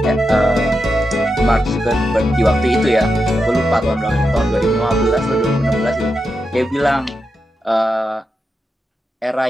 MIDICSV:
0, 0, Header, 1, 5, 480
1, 0, Start_track
1, 0, Tempo, 271248
1, 531, Time_signature, 4, 2, 24, 8
1, 16551, End_track
2, 0, Start_track
2, 0, Title_t, "Accordion"
2, 0, Program_c, 0, 21
2, 300, Note_on_c, 0, 76, 97
2, 2191, Note_on_c, 0, 78, 102
2, 2288, Note_off_c, 0, 76, 0
2, 2851, Note_off_c, 0, 78, 0
2, 3148, Note_on_c, 0, 80, 85
2, 3374, Note_on_c, 0, 81, 95
2, 3386, Note_off_c, 0, 80, 0
2, 3835, Note_off_c, 0, 81, 0
2, 4109, Note_on_c, 0, 78, 97
2, 5964, Note_off_c, 0, 78, 0
2, 5965, Note_on_c, 0, 74, 62
2, 6036, Note_on_c, 0, 76, 88
2, 6091, Note_off_c, 0, 74, 0
2, 6692, Note_off_c, 0, 76, 0
2, 7012, Note_on_c, 0, 78, 90
2, 7215, Note_on_c, 0, 80, 99
2, 7236, Note_off_c, 0, 78, 0
2, 7501, Note_on_c, 0, 76, 81
2, 7511, Note_off_c, 0, 80, 0
2, 7720, Note_off_c, 0, 76, 0
2, 7740, Note_on_c, 0, 73, 71
2, 7859, Note_off_c, 0, 73, 0
2, 8021, Note_on_c, 0, 71, 76
2, 8202, Note_on_c, 0, 69, 83
2, 8219, Note_off_c, 0, 71, 0
2, 9845, Note_off_c, 0, 69, 0
2, 9954, Note_on_c, 0, 76, 78
2, 10890, Note_on_c, 0, 78, 86
2, 10924, Note_off_c, 0, 76, 0
2, 11373, Note_on_c, 0, 80, 85
2, 11378, Note_off_c, 0, 78, 0
2, 11576, Note_off_c, 0, 80, 0
2, 11596, Note_on_c, 0, 82, 75
2, 11862, Note_off_c, 0, 82, 0
2, 11869, Note_on_c, 0, 83, 88
2, 12301, Note_off_c, 0, 83, 0
2, 12336, Note_on_c, 0, 81, 96
2, 12780, Note_on_c, 0, 80, 87
2, 12822, Note_off_c, 0, 81, 0
2, 13684, Note_off_c, 0, 80, 0
2, 16551, End_track
3, 0, Start_track
3, 0, Title_t, "Steel-string acoustic guitar"
3, 0, Program_c, 1, 25
3, 0, Note_on_c, 1, 69, 84
3, 510, Note_on_c, 1, 71, 75
3, 574, Note_off_c, 1, 69, 0
3, 993, Note_off_c, 1, 71, 0
3, 1000, Note_on_c, 1, 73, 94
3, 1268, Note_off_c, 1, 73, 0
3, 1275, Note_on_c, 1, 71, 79
3, 1475, Note_off_c, 1, 71, 0
3, 1482, Note_on_c, 1, 73, 90
3, 2186, Note_off_c, 1, 73, 0
3, 2424, Note_on_c, 1, 69, 81
3, 3367, Note_off_c, 1, 69, 0
3, 3374, Note_on_c, 1, 73, 86
3, 4280, Note_off_c, 1, 73, 0
3, 4345, Note_on_c, 1, 71, 82
3, 4800, Note_off_c, 1, 71, 0
3, 4846, Note_on_c, 1, 69, 83
3, 5315, Note_off_c, 1, 69, 0
3, 5322, Note_on_c, 1, 73, 85
3, 5571, Note_off_c, 1, 73, 0
3, 5578, Note_on_c, 1, 69, 84
3, 5800, Note_off_c, 1, 69, 0
3, 5800, Note_on_c, 1, 71, 91
3, 6270, Note_off_c, 1, 71, 0
3, 6277, Note_on_c, 1, 73, 76
3, 7710, Note_off_c, 1, 73, 0
3, 7718, Note_on_c, 1, 68, 77
3, 8165, Note_off_c, 1, 68, 0
3, 8180, Note_on_c, 1, 69, 78
3, 8675, Note_off_c, 1, 69, 0
3, 8682, Note_on_c, 1, 68, 81
3, 8947, Note_off_c, 1, 68, 0
3, 8947, Note_on_c, 1, 66, 80
3, 9141, Note_off_c, 1, 66, 0
3, 9148, Note_on_c, 1, 64, 68
3, 9615, Note_off_c, 1, 64, 0
3, 9622, Note_on_c, 1, 73, 71
3, 10077, Note_off_c, 1, 73, 0
3, 10118, Note_on_c, 1, 69, 65
3, 11045, Note_off_c, 1, 69, 0
3, 11052, Note_on_c, 1, 73, 77
3, 12012, Note_off_c, 1, 73, 0
3, 12019, Note_on_c, 1, 71, 65
3, 12985, Note_off_c, 1, 71, 0
3, 12992, Note_on_c, 1, 76, 81
3, 13454, Note_off_c, 1, 76, 0
3, 13462, Note_on_c, 1, 73, 71
3, 13920, Note_off_c, 1, 73, 0
3, 16551, End_track
4, 0, Start_track
4, 0, Title_t, "Steel-string acoustic guitar"
4, 0, Program_c, 2, 25
4, 47, Note_on_c, 2, 52, 74
4, 51, Note_on_c, 2, 49, 68
4, 62, Note_on_c, 2, 61, 79
4, 66, Note_on_c, 2, 57, 79
4, 70, Note_on_c, 2, 66, 86
4, 231, Note_off_c, 2, 52, 0
4, 233, Note_off_c, 2, 49, 0
4, 238, Note_off_c, 2, 61, 0
4, 240, Note_off_c, 2, 57, 0
4, 242, Note_off_c, 2, 66, 0
4, 525, Note_on_c, 2, 52, 61
4, 535, Note_on_c, 2, 68, 68
4, 539, Note_on_c, 2, 59, 63
4, 540, Note_on_c, 2, 62, 69
4, 853, Note_off_c, 2, 52, 0
4, 858, Note_off_c, 2, 68, 0
4, 860, Note_off_c, 2, 59, 0
4, 861, Note_off_c, 2, 62, 0
4, 976, Note_on_c, 2, 52, 72
4, 984, Note_on_c, 2, 59, 77
4, 994, Note_on_c, 2, 68, 81
4, 1000, Note_on_c, 2, 62, 87
4, 1174, Note_off_c, 2, 52, 0
4, 1179, Note_off_c, 2, 59, 0
4, 1183, Note_off_c, 2, 68, 0
4, 1187, Note_off_c, 2, 62, 0
4, 1492, Note_on_c, 2, 52, 52
4, 1496, Note_on_c, 2, 59, 61
4, 1502, Note_on_c, 2, 62, 59
4, 1514, Note_on_c, 2, 68, 69
4, 1816, Note_off_c, 2, 52, 0
4, 1818, Note_off_c, 2, 59, 0
4, 1821, Note_off_c, 2, 62, 0
4, 1827, Note_off_c, 2, 68, 0
4, 1971, Note_on_c, 2, 52, 74
4, 1982, Note_on_c, 2, 59, 77
4, 1989, Note_on_c, 2, 62, 83
4, 1992, Note_on_c, 2, 68, 85
4, 2151, Note_off_c, 2, 52, 0
4, 2157, Note_off_c, 2, 59, 0
4, 2160, Note_off_c, 2, 62, 0
4, 2162, Note_off_c, 2, 68, 0
4, 2429, Note_on_c, 2, 49, 57
4, 2435, Note_on_c, 2, 52, 51
4, 2445, Note_on_c, 2, 61, 60
4, 2449, Note_on_c, 2, 57, 59
4, 2450, Note_on_c, 2, 66, 65
4, 2764, Note_off_c, 2, 49, 0
4, 2767, Note_off_c, 2, 52, 0
4, 2772, Note_off_c, 2, 61, 0
4, 2774, Note_off_c, 2, 57, 0
4, 2775, Note_off_c, 2, 66, 0
4, 2922, Note_on_c, 2, 49, 69
4, 2935, Note_on_c, 2, 52, 76
4, 2936, Note_on_c, 2, 57, 77
4, 2940, Note_on_c, 2, 66, 75
4, 2941, Note_on_c, 2, 61, 87
4, 3106, Note_off_c, 2, 49, 0
4, 3113, Note_off_c, 2, 52, 0
4, 3113, Note_off_c, 2, 57, 0
4, 3115, Note_off_c, 2, 66, 0
4, 3116, Note_off_c, 2, 61, 0
4, 3413, Note_on_c, 2, 49, 52
4, 3414, Note_on_c, 2, 52, 54
4, 3419, Note_on_c, 2, 61, 57
4, 3421, Note_on_c, 2, 57, 65
4, 3427, Note_on_c, 2, 66, 75
4, 3735, Note_off_c, 2, 49, 0
4, 3736, Note_off_c, 2, 52, 0
4, 3738, Note_off_c, 2, 61, 0
4, 3739, Note_off_c, 2, 57, 0
4, 3742, Note_off_c, 2, 66, 0
4, 3874, Note_on_c, 2, 52, 82
4, 3879, Note_on_c, 2, 49, 77
4, 3882, Note_on_c, 2, 57, 79
4, 3883, Note_on_c, 2, 61, 74
4, 3893, Note_on_c, 2, 66, 80
4, 4061, Note_off_c, 2, 52, 0
4, 4064, Note_off_c, 2, 49, 0
4, 4065, Note_off_c, 2, 57, 0
4, 4066, Note_off_c, 2, 61, 0
4, 4071, Note_off_c, 2, 66, 0
4, 4362, Note_on_c, 2, 50, 63
4, 4363, Note_on_c, 2, 54, 68
4, 4377, Note_on_c, 2, 57, 60
4, 4377, Note_on_c, 2, 61, 75
4, 4389, Note_on_c, 2, 66, 63
4, 4689, Note_off_c, 2, 50, 0
4, 4690, Note_off_c, 2, 54, 0
4, 4696, Note_off_c, 2, 61, 0
4, 4697, Note_off_c, 2, 57, 0
4, 4703, Note_off_c, 2, 66, 0
4, 4852, Note_on_c, 2, 50, 73
4, 4859, Note_on_c, 2, 57, 91
4, 4860, Note_on_c, 2, 54, 82
4, 4862, Note_on_c, 2, 66, 73
4, 4868, Note_on_c, 2, 61, 72
4, 5029, Note_off_c, 2, 50, 0
4, 5033, Note_off_c, 2, 57, 0
4, 5034, Note_off_c, 2, 54, 0
4, 5035, Note_off_c, 2, 66, 0
4, 5038, Note_off_c, 2, 61, 0
4, 5307, Note_on_c, 2, 50, 56
4, 5313, Note_on_c, 2, 57, 65
4, 5314, Note_on_c, 2, 54, 58
4, 5316, Note_on_c, 2, 61, 62
4, 5323, Note_on_c, 2, 66, 67
4, 5641, Note_off_c, 2, 50, 0
4, 5644, Note_off_c, 2, 54, 0
4, 5644, Note_off_c, 2, 57, 0
4, 5646, Note_off_c, 2, 61, 0
4, 5649, Note_off_c, 2, 66, 0
4, 5768, Note_on_c, 2, 50, 76
4, 5771, Note_on_c, 2, 54, 76
4, 5774, Note_on_c, 2, 57, 77
4, 5778, Note_on_c, 2, 61, 75
4, 5789, Note_on_c, 2, 66, 79
4, 5967, Note_off_c, 2, 50, 0
4, 5969, Note_off_c, 2, 54, 0
4, 5970, Note_off_c, 2, 57, 0
4, 5972, Note_off_c, 2, 61, 0
4, 5978, Note_off_c, 2, 66, 0
4, 6283, Note_on_c, 2, 52, 70
4, 6292, Note_on_c, 2, 59, 66
4, 6292, Note_on_c, 2, 62, 61
4, 6294, Note_on_c, 2, 68, 67
4, 6608, Note_off_c, 2, 52, 0
4, 6613, Note_off_c, 2, 59, 0
4, 6613, Note_off_c, 2, 62, 0
4, 6614, Note_off_c, 2, 68, 0
4, 6753, Note_on_c, 2, 52, 71
4, 6763, Note_on_c, 2, 59, 91
4, 6768, Note_on_c, 2, 62, 75
4, 6781, Note_on_c, 2, 68, 86
4, 6939, Note_off_c, 2, 52, 0
4, 6944, Note_off_c, 2, 59, 0
4, 6946, Note_off_c, 2, 62, 0
4, 6953, Note_off_c, 2, 68, 0
4, 7256, Note_on_c, 2, 59, 63
4, 7263, Note_on_c, 2, 52, 68
4, 7267, Note_on_c, 2, 62, 65
4, 7270, Note_on_c, 2, 68, 69
4, 7575, Note_off_c, 2, 59, 0
4, 7578, Note_off_c, 2, 52, 0
4, 7580, Note_off_c, 2, 62, 0
4, 7581, Note_off_c, 2, 68, 0
4, 7719, Note_on_c, 2, 52, 77
4, 7732, Note_on_c, 2, 59, 85
4, 7740, Note_on_c, 2, 62, 79
4, 7741, Note_on_c, 2, 68, 71
4, 7902, Note_off_c, 2, 52, 0
4, 7908, Note_off_c, 2, 59, 0
4, 7912, Note_off_c, 2, 62, 0
4, 7913, Note_off_c, 2, 68, 0
4, 8191, Note_on_c, 2, 49, 63
4, 8201, Note_on_c, 2, 61, 69
4, 8202, Note_on_c, 2, 52, 63
4, 8202, Note_on_c, 2, 57, 65
4, 8213, Note_on_c, 2, 68, 68
4, 8522, Note_off_c, 2, 49, 0
4, 8527, Note_off_c, 2, 52, 0
4, 8527, Note_off_c, 2, 57, 0
4, 8527, Note_off_c, 2, 61, 0
4, 8533, Note_off_c, 2, 68, 0
4, 8682, Note_on_c, 2, 49, 84
4, 8684, Note_on_c, 2, 52, 80
4, 8698, Note_on_c, 2, 61, 71
4, 8698, Note_on_c, 2, 68, 84
4, 8699, Note_on_c, 2, 57, 79
4, 8863, Note_off_c, 2, 49, 0
4, 8864, Note_off_c, 2, 52, 0
4, 8871, Note_off_c, 2, 61, 0
4, 8871, Note_off_c, 2, 68, 0
4, 8872, Note_off_c, 2, 57, 0
4, 9151, Note_on_c, 2, 49, 53
4, 9156, Note_on_c, 2, 52, 58
4, 9157, Note_on_c, 2, 61, 62
4, 9164, Note_on_c, 2, 57, 62
4, 9170, Note_on_c, 2, 68, 60
4, 9482, Note_off_c, 2, 49, 0
4, 9484, Note_off_c, 2, 52, 0
4, 9485, Note_off_c, 2, 61, 0
4, 9488, Note_off_c, 2, 57, 0
4, 9492, Note_off_c, 2, 68, 0
4, 9639, Note_on_c, 2, 49, 68
4, 9649, Note_on_c, 2, 52, 72
4, 9654, Note_on_c, 2, 57, 70
4, 9658, Note_on_c, 2, 61, 73
4, 9670, Note_on_c, 2, 68, 81
4, 9822, Note_off_c, 2, 49, 0
4, 9826, Note_off_c, 2, 52, 0
4, 9829, Note_off_c, 2, 57, 0
4, 9831, Note_off_c, 2, 61, 0
4, 9837, Note_off_c, 2, 68, 0
4, 10126, Note_on_c, 2, 50, 55
4, 10131, Note_on_c, 2, 54, 50
4, 10135, Note_on_c, 2, 57, 64
4, 10135, Note_on_c, 2, 66, 61
4, 10138, Note_on_c, 2, 71, 67
4, 10141, Note_on_c, 2, 62, 58
4, 10450, Note_off_c, 2, 50, 0
4, 10452, Note_off_c, 2, 54, 0
4, 10454, Note_off_c, 2, 57, 0
4, 10454, Note_off_c, 2, 66, 0
4, 10456, Note_off_c, 2, 71, 0
4, 10457, Note_off_c, 2, 62, 0
4, 10609, Note_on_c, 2, 50, 72
4, 10612, Note_on_c, 2, 62, 76
4, 10616, Note_on_c, 2, 54, 70
4, 10616, Note_on_c, 2, 57, 80
4, 10616, Note_on_c, 2, 66, 78
4, 10623, Note_on_c, 2, 71, 85
4, 10787, Note_off_c, 2, 50, 0
4, 10789, Note_off_c, 2, 62, 0
4, 10790, Note_off_c, 2, 57, 0
4, 10791, Note_off_c, 2, 54, 0
4, 10791, Note_off_c, 2, 66, 0
4, 10794, Note_off_c, 2, 71, 0
4, 11061, Note_on_c, 2, 49, 56
4, 11062, Note_on_c, 2, 52, 57
4, 11066, Note_on_c, 2, 58, 60
4, 11071, Note_on_c, 2, 61, 55
4, 11073, Note_on_c, 2, 66, 59
4, 11398, Note_off_c, 2, 49, 0
4, 11398, Note_off_c, 2, 52, 0
4, 11400, Note_off_c, 2, 58, 0
4, 11403, Note_off_c, 2, 61, 0
4, 11404, Note_off_c, 2, 66, 0
4, 11545, Note_on_c, 2, 58, 75
4, 11551, Note_on_c, 2, 49, 71
4, 11551, Note_on_c, 2, 52, 81
4, 11551, Note_on_c, 2, 61, 86
4, 11556, Note_on_c, 2, 66, 75
4, 11736, Note_off_c, 2, 58, 0
4, 11739, Note_off_c, 2, 49, 0
4, 11739, Note_off_c, 2, 52, 0
4, 11739, Note_off_c, 2, 61, 0
4, 11741, Note_off_c, 2, 66, 0
4, 12034, Note_on_c, 2, 47, 65
4, 12041, Note_on_c, 2, 54, 66
4, 12043, Note_on_c, 2, 57, 53
4, 12050, Note_on_c, 2, 62, 63
4, 12052, Note_on_c, 2, 66, 67
4, 12365, Note_off_c, 2, 47, 0
4, 12369, Note_off_c, 2, 54, 0
4, 12370, Note_off_c, 2, 57, 0
4, 12373, Note_off_c, 2, 62, 0
4, 12374, Note_off_c, 2, 66, 0
4, 12508, Note_on_c, 2, 54, 80
4, 12511, Note_on_c, 2, 47, 73
4, 12515, Note_on_c, 2, 62, 80
4, 12517, Note_on_c, 2, 57, 71
4, 12526, Note_on_c, 2, 66, 80
4, 12698, Note_off_c, 2, 54, 0
4, 12700, Note_off_c, 2, 47, 0
4, 12702, Note_off_c, 2, 62, 0
4, 12703, Note_off_c, 2, 57, 0
4, 12707, Note_off_c, 2, 66, 0
4, 12997, Note_on_c, 2, 52, 60
4, 13008, Note_on_c, 2, 59, 55
4, 13012, Note_on_c, 2, 62, 53
4, 13012, Note_on_c, 2, 68, 58
4, 13328, Note_off_c, 2, 52, 0
4, 13334, Note_off_c, 2, 59, 0
4, 13335, Note_off_c, 2, 68, 0
4, 13336, Note_off_c, 2, 62, 0
4, 13479, Note_on_c, 2, 68, 75
4, 13481, Note_on_c, 2, 52, 66
4, 13482, Note_on_c, 2, 62, 77
4, 13484, Note_on_c, 2, 59, 75
4, 13665, Note_off_c, 2, 68, 0
4, 13666, Note_off_c, 2, 52, 0
4, 13666, Note_off_c, 2, 62, 0
4, 13667, Note_off_c, 2, 59, 0
4, 16551, End_track
5, 0, Start_track
5, 0, Title_t, "Upright bass"
5, 0, Program_c, 3, 32
5, 0, Note_on_c, 3, 37, 67
5, 342, Note_off_c, 3, 37, 0
5, 532, Note_on_c, 3, 28, 89
5, 1298, Note_off_c, 3, 28, 0
5, 1484, Note_on_c, 3, 33, 70
5, 1894, Note_off_c, 3, 33, 0
5, 1969, Note_on_c, 3, 32, 69
5, 2376, Note_off_c, 3, 32, 0
5, 2445, Note_on_c, 3, 30, 74
5, 2829, Note_off_c, 3, 30, 0
5, 2920, Note_on_c, 3, 33, 63
5, 3330, Note_off_c, 3, 33, 0
5, 3393, Note_on_c, 3, 35, 69
5, 3806, Note_off_c, 3, 35, 0
5, 3878, Note_on_c, 3, 37, 70
5, 4288, Note_off_c, 3, 37, 0
5, 4356, Note_on_c, 3, 38, 84
5, 5126, Note_off_c, 3, 38, 0
5, 5322, Note_on_c, 3, 33, 66
5, 6089, Note_off_c, 3, 33, 0
5, 6277, Note_on_c, 3, 40, 90
5, 6663, Note_off_c, 3, 40, 0
5, 6763, Note_on_c, 3, 38, 81
5, 7170, Note_off_c, 3, 38, 0
5, 7236, Note_on_c, 3, 37, 82
5, 7646, Note_off_c, 3, 37, 0
5, 7712, Note_on_c, 3, 35, 80
5, 8123, Note_off_c, 3, 35, 0
5, 8191, Note_on_c, 3, 33, 85
5, 8579, Note_off_c, 3, 33, 0
5, 8682, Note_on_c, 3, 33, 69
5, 9089, Note_off_c, 3, 33, 0
5, 9150, Note_on_c, 3, 35, 72
5, 9563, Note_off_c, 3, 35, 0
5, 9631, Note_on_c, 3, 37, 79
5, 10043, Note_off_c, 3, 37, 0
5, 10125, Note_on_c, 3, 38, 80
5, 10892, Note_off_c, 3, 38, 0
5, 11096, Note_on_c, 3, 42, 76
5, 11859, Note_off_c, 3, 42, 0
5, 12051, Note_on_c, 3, 35, 81
5, 12817, Note_off_c, 3, 35, 0
5, 13000, Note_on_c, 3, 40, 81
5, 13772, Note_off_c, 3, 40, 0
5, 16551, End_track
0, 0, End_of_file